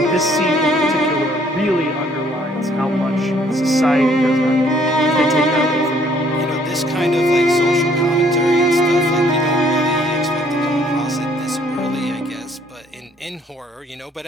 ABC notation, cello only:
X:1
M:3/4
L:1/8
Q:1/4=52
K:Cm
V:1 name="Cello"
E3 z G,2 | C2 E3 z | F2 F2 E2 | D C4 z |]